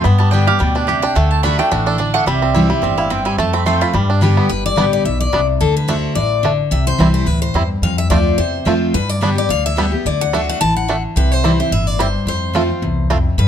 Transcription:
0.04 G2 B3 B5
0.19 G3 A5
0.31 D3 G3 B3 D4 G4 G5
0.47 B3 G4 F5
0.59 D2 B2 G3 G5
0.75 D4 B4
0.87 C3 G4 D5
1.02 D4 G5
1.15 D2 D3 A3 F#5
1.31 A5
1.43 D3 A3 D4 F#4 B5
1.58 A3 D4 F#4 G5
1.71 A1 E3 D4 F#5
1.86 D4 A4
1.98 D3 D4 D5
2.14 A3 F#5
2.26 C2 C3 G3 E5
2.42 C4
2.54 E3 G3 C4 E4
2.70 G3 C4 E4
2.82 G1 A2 C4 E5
2.98 E4 F5
3.10 G2 C4 G5
3.25 G3 G#5
3.38 F2 A3 A5
3.53 C4 B5
3.66 F3 A3 C4 F4 C6
3.81 F4 B5
3.93 G2 G3
4.10 D4
4.21 D3 G3 B3 G4
4.37 B3
4.49 G1 G2 B4
4.66 D5
4.76 A1 D3 G3 B3 D4 G4
4.93 D5
5.05 B1 B2 E5
5.21 D5
5.33 C2 C3 G3 B3 D4
5.61 D2 D3 A4
5.77 B4
5.88 D3 A3 D4 F#4 C5
6.15 A1 A2 D5
6.43 D3 A3 D4
6.71 C2 C3 E5
6.87 C5
6.99 C2 E3 G3 C4 E4
7.14 C5
7.26 D2 A2 B4
7.42 C5
7.54 E2 G2 G3 C4 E4
7.82 F2 F5
7.98 E5
8.10 D2 F3 A3 C4 F4 D5
8.38 E2 C3 C5
8.65 F2 F3 A3 C4 F4
8.94 G2 B4
9.09 D5
9.21 D3 G3 B3 D4 G4
9.35 B3 G4 D5
9.49 D2 D3 F5
9.66 E5
9.76 D3 G3 B3 D4 G4
9.92 B3 G4
10.05 D2 D3 D5
10.21 F#5
10.33 D3 A3 D4 F#4
10.49 F#5
10.61 A1 E3 A5
10.77 F#5
10.88 D3 A3 D4
11.16 C2 C3 B4
11.32 C5
11.44 E3 G3 C4 E4
11.59 C4 E4 C5
11.71 G1 A2 E5
11.87 D5
11.99 G2 G3 C4 E4 C5
12.26 F2 C5
12.54 F3 A3 C4 F4
12.69 C4 F4
12.82 C2 E2
13.10 F2 A3 C4 F4
13.38 G2 B4

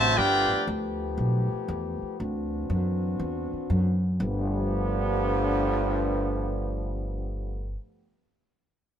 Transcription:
Already playing: A1 C3 E3 F#3 A3 C4 D4 F#4 C5 E5 A5
0.17 G1 F3 A3 B3 D4 F4 G4 B4 D5 G5
0.52 muted upright bass stroke
0.67 D2
1.18 B1
1.52 muted upright bass stroke
1.68 E2
2.02 muted upright bass stroke
2.19 D2 E3 C4 D4 F#4
2.70 F#2
3.19 E2
3.53 muted upright bass stroke
3.70 F#2
4.20 G1 G2 D3 F3 A3 B3 G4

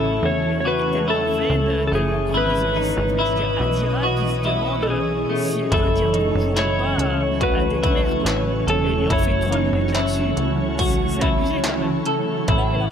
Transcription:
Already playing: A1 C#3 E3 A3 C#4 E4 A4
0.23 E2 C#5
0.60 C#5
0.65 F#4 B4
1.08 E4 A4
1.49 C#2
1.87 A4
1.92 F#1 A3 G#4
2.34 G#1 B2 E4 B4 D#5
2.76 D#4
2.97 G#1
3.19 E4
3.60 B1
4.03 F#4
4.45 E4
4.83 A4
4.90 G#4
5.29 A3
5.72 F#1 C#3 F#3 A3 E4 A4, kick, closed hi-hat
6.14 D#4, closed hi-hat
6.29 A4
6.34 F#1 C#5
6.39 D#5
6.56 E4 C#5, snare, closed hi-hat
6.98 C#2, closed hi-hat
7.41 F#4 B4, kick, closed hi-hat
7.83 E4, kick, closed hi-hat
8.25 A1, snare, closed hi-hat
8.67 E1 A4, closed hi-hat
9.10 F#1 E4 C#5, kick, closed hi-hat
9.52 D#4, closed hi-hat
9.73 F#1
9.95 E4, snare, closed hi-hat
10.37 C#2, closed hi-hat
10.79 F#4, kick, closed hi-hat
11.21 E4, kick, closed hi-hat
11.64 snare, closed hi-hat
12.05 A4, closed hi-hat
12.48 A1 C#4 E4, kick, closed hi-hat

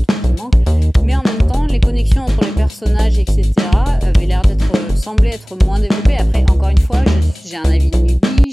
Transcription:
0.09 snare
0.24 B1, closed hi-hat
0.37 closed hi-hat
0.53 A#1, kick, closed hi-hat
0.66 D#2, closed hi-hat
0.82 closed hi-hat
0.94 C#2, kick, closed hi-hat
1.11 closed hi-hat
1.25 snare
1.40 D#2, kick, closed hi-hat
1.53 F1, closed hi-hat
1.69 G1, closed hi-hat
1.83 G#1, kick, closed hi-hat
1.98 closed hi-hat
2.12 kick, closed hi-hat
2.27 G#1, snare, closed hi-hat
2.41 snare
2.56 C#2, closed hi-hat
2.70 closed hi-hat
2.85 B1, closed hi-hat
2.99 A#1, closed hi-hat
3.14 closed hi-hat
3.27 G#1, closed hi-hat
3.43 closed hi-hat
3.58 snare
3.72 F#1, kick, closed hi-hat
3.86 F1, closed hi-hat
4.01 F#1, closed hi-hat
4.15 G#1, kick, closed hi-hat
4.31 closed hi-hat
4.44 G#1, kick, closed hi-hat
4.60 snare, closed hi-hat
4.74 snare
4.89 F#1, closed hi-hat
5.03 closed hi-hat
5.18 A1, kick, closed hi-hat
5.32 closed hi-hat
5.47 closed hi-hat
5.60 G#1, kick, closed hi-hat
5.76 closed hi-hat
5.90 snare
6.05 A1, kick, closed hi-hat
6.19 A1, closed hi-hat
6.34 C2, closed hi-hat
6.48 C#2, kick, closed hi-hat
6.64 closed hi-hat
6.77 kick, closed hi-hat
6.92 C#2, snare, closed hi-hat
7.06 D#2, snare
7.22 closed hi-hat
7.35 closed hi-hat
7.51 closed hi-hat
7.64 C#2, closed hi-hat
7.80 closed hi-hat
7.93 B1, closed hi-hat
8.08 closed hi-hat
8.23 snare
8.38 A#1, kick, closed hi-hat

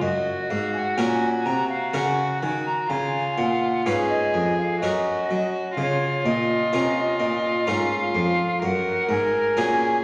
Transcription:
0.01 F#2 F#4 D#5
0.50 G#2 F5
0.74 G#5
0.78 F#5
0.97 A#2 C#4 F#4 A#4 G#5
1.45 C3 A#5
1.69 F5
1.94 C#3 C#4 F#4 A#4 F#5
2.41 D#3 G#5
2.66 A#5
2.89 C#3 F4 G#5
3.37 A#2 F#5
3.86 G#2 C#4 F4 G#4 B4 F5
4.09 D#5
4.34 F2
4.58 F5
4.81 F#2 C#4 F#4 A#4 D#5
5.29 F#3
5.77 C#3 F4 C#5
6.24 A#2 D#5
6.73 C3 C#4 F4 A#4
7.20 A#2
7.67 G#2 C#4 F4 A#4 F#5
7.71 F5
8.15 F2
8.62 F#2 A#4 F#5
9.09 G#2 G#5
9.57 A#2 C#4 F#4 G#4 A#4

